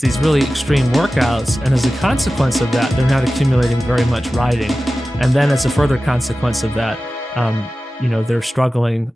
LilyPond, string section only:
\new Staff \with { instrumentName = "String section" } { \time 4/4 \key cis \minor \tempo 4 = 168 <cis' e' gis' b' dis''>8. <cis' e' gis' b' dis''>2.~ <cis' e' gis' b' dis''>16 | <cis' e' gis' b' dis''>8. <cis' e' gis' b' dis''>2 <cis' e' gis' b' dis''>4~ <cis' e' gis' b' dis''>16 | <b e' gis' b' e''>8. <b e' gis' b' e''>2.~ <b e' gis' b' e''>16 | <b e' gis' b' e''>8. <b e' gis' b' e''>2 <b e' gis' b' e''>4~ <b e' gis' b' e''>16 |
<cis' e' gis' b' dis''>1~ | <cis' e' gis' b' dis''>1 | }